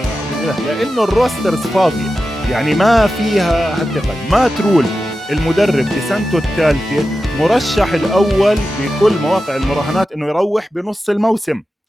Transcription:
0.04 D2 D3 A3 D4, kick, crash
0.30 D2 D3 A3 D5, open hi-hat
0.57 A2 A3 E4 A4 E5, snare, open hi-hat
0.83 muted picked electric bass stroke, muted distorted electric guitar stroke, muted overdriven electric guitar stroke, open hi-hat
1.10 E2 E3 B3 E4 D5, kick, open hi-hat
1.37 D2 D3 A3, open hi-hat
1.63 B2 B3 F#4 B4 F#5, snare, open hi-hat
1.90 D2 D3 A3, open hi-hat
2.16 D2 D3 A3 D4 E5, kick, open hi-hat
2.44 A2 A3 E4 A4 F#5, kick, open hi-hat
2.71 D2 D3 A3, snare, open hi-hat
2.97 D2 D3 A3 D4, kick, open hi-hat
3.23 open hi-hat
3.49 E2 E3 B3 E4, kick, open hi-hat
3.76 D2 D3 A3, snare, open hi-hat
4.04 C3 C4 G4 C5, kick, open hi-hat
4.30 D2 D3 A3 D4, kick, crash
4.56 D2 D3 A3 E5, open hi-hat
4.83 A2 A3 E4 A4 F#5, snare, open hi-hat
5.09 muted overdriven electric guitar stroke, muted picked electric bass stroke, muted distorted electric guitar stroke, open hi-hat
5.34 E2 E3 B3 E4 F#5, kick
5.38 open hi-hat
5.63 D2 D3 A3, open hi-hat
5.87 B2 B3 F#4 A5, snare, open hi-hat
5.91 B4
6.17 D2 D3 A3, open hi-hat
6.44 D2 D3 A3 D4 A5, kick, open hi-hat
6.70 A2 A3 E4 A4 B5, kick, open hi-hat
6.98 D2 D3 A3, snare, open hi-hat
7.24 D2 D3 A3 D4 A5, kick, open hi-hat
7.49 E5, open hi-hat
7.78 E2 E3 B3 E4, kick, open hi-hat
8.03 D2 D3 A3 D5, snare, open hi-hat
8.29 C3 C4 G4 C5, kick, open hi-hat
8.56 D2 D3 A3 D4, kick, crash
8.83 D2 D3 A3, open hi-hat
8.87 D5
9.09 A2 A3 E4 A4, snare, open hi-hat
9.13 E5
9.35 muted overdriven electric guitar stroke, muted picked electric bass stroke, muted distorted electric guitar stroke, open hi-hat
9.61 E2 E3 B3 E4 D5, kick, open hi-hat
9.89 D2 D3 A3, open hi-hat

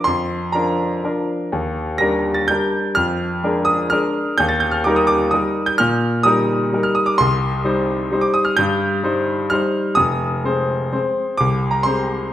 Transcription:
0.04 F2 C6
0.52 F3 D4 A#4 A#5
1.04 F3 D4 A#4
1.52 D#2
1.98 G3 D4 A#4 A#6
2.34 A6
2.48 G3 D4 A#4 G6
2.95 F2 F6
3.43 G#3 D4 A#4
3.65 D#6
3.90 G#3 D4 A#4 F6
4.38 D#2 G6
4.49 A6
4.60 G6
4.71 F6
4.84 G3 D#4 A#4 D6
4.96 D#6
5.07 D6
5.31 G3 D#4 A#4 D#6
5.66 G6
5.78 A#2 F6
6.23 G3 D#4 A#4 D#6
6.73 G3 D#4 A#4
6.83 F6
6.95 D#6
7.06 D6
7.18 C2 C6
7.65 G3 D#4 C5
8.12 G3 D#4 C5
8.21 D6
8.34 D#6
8.45 F6
8.57 G2 G6
9.03 G3 D#4 C5
9.50 G3 D#4 C5 F6
9.95 F1 D#6
10.44 G#3 C4 C5
10.92 G#3 C4 C5
11.38 C2 D6
11.71 A#5
11.83 G#3 C4 C5 C6

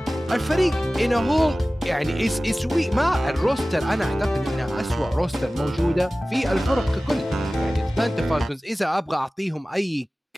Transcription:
Already playing: C3 A3 A4
0.06 E2 E4 G4 C5, snare, closed hi-hat, high conga
0.28 A2, closed hi-hat, muted conga, low conga
0.39 D2, snare, closed hi-hat
0.49 C2 G2 G3 E4 G4 C5, closed hi-hat
0.71 G3 E4 G4 C5, kick, closed hi-hat, muted conga, low conga
0.83 C3, closed hi-hat
0.94 C2 E4 G4 C5, snare, closed hi-hat, high conga
1.16 E1 G2, closed hi-hat, high conga
1.37 F1 F2 F4 A4 C5, kick, closed hi-hat, muted conga
1.60 G1, kick, closed hi-hat, muted conga
1.81 F4 A4 C5, snare, closed hi-hat, high conga
2.04 A1 E2, closed hi-hat, muted conga, low conga
2.26 G1 D2 F4 A4 C5, closed hi-hat
2.47 F4 A4 C5, closed hi-hat, muted conga, low conga
2.59 F1
2.70 F2 F4 A4 C5, snare, closed hi-hat, high conga
2.92 B1 D2, kick, closed hi-hat, high conga
3.14 C2 C3 E4 G4 C5, kick, closed hi-hat, muted conga
3.35 D2 A3 A4, kick, snare, closed hi-hat, muted conga
3.58 E2 E4 G4 A4, snare, closed hi-hat, high conga
3.80 D2 A2, closed hi-hat, muted conga, low conga
3.91 snare, closed hi-hat
4.02 C2 G2 G3 E4 G4 A4, closed hi-hat
4.23 G3 E4 G4 D5, kick, closed hi-hat, muted conga, low conga
4.35 C3, closed hi-hat
4.45 C2 E4 G4 C5, snare, closed hi-hat, high conga
4.68 A1 G2, closed hi-hat, high conga
4.90 A#1 A#2 F4 A#4 D5, kick, closed hi-hat, muted conga
5.11 C2, kick, closed hi-hat, muted conga
5.33 F4 A#4 C5, snare, closed hi-hat, high conga
5.55 D2 A2, closed hi-hat, low conga
5.67 closed hi-hat
5.77 C2 G2 F4 A#4 D5, kick, closed hi-hat
6.00 F5 A5, closed hi-hat, muted conga, low conga
6.11 A#1, closed hi-hat
6.21 A#2 E5 G5, high conga
6.34 snare
6.43 G#1 G2 D5 F5, snare, high conga
6.55 snare
6.65 A1 A2 E4 A4 C5 E5, kick, crash, muted conga
6.87 C2, kick, snare, ride, muted conga
7.09 E4 A4 C5 D5, snare, ride, high conga
7.16 E5
7.31 D2 G2, ride, low conga
7.44 snare
7.52 C2 E2 E4 A4 C5 G5, ride
7.75 kick, ride, muted conga, low conga
7.87 A1
7.97 A2 E4 A4 C5 E5, snare, ride, high conga
8.18 A1 E2, ride, high conga
8.40 A#1 A#2 F4 A#4 D5 F5, kick, ride, muted conga

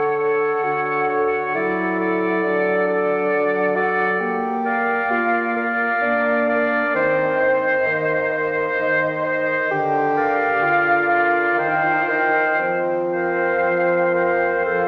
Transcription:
Already playing: D3 A4 C#5 F#5
0.19 A4 C#5 F#5
0.64 D3 F#4
1.10 A4 C#5 F#5
1.54 F#3 E4 A4 D5 F#5
1.99 A4 D5 F#5
2.43 F#3 D4
2.88 A4 D5 F#5
3.32 F#3
3.75 F#4 A4 D5 F#5
4.20 A#3 G4
4.65 A#4 D5 F5
5.10 A#3 F4
5.56 A#4 D5 F5
6.02 A#3 D4
6.48 A#4 D5 F5
6.95 D#3 C4 C5 D#5
7.39 C5 D#5
7.87 D#3 A#3
8.32 C5 D#5
8.79 D#3
9.24 C5 D#5
9.71 D3 G4
10.17 A#4 D5 F5
10.63 D3 F4
11.09 A#4 D5 F5
11.58 D#3 D#4 A#4 C5 G5
11.68 F4
11.76 D#4
11.84 F4
11.93 D#4
12.02 F4
12.08 D#4 A#4 C5 G5
12.19 F4
12.27 D#4
12.59 F3 C4
13.12 A#4 C5 F5
13.64 F3
14.14 A#4 C5 F5
14.63 F3 A4 C5 F5

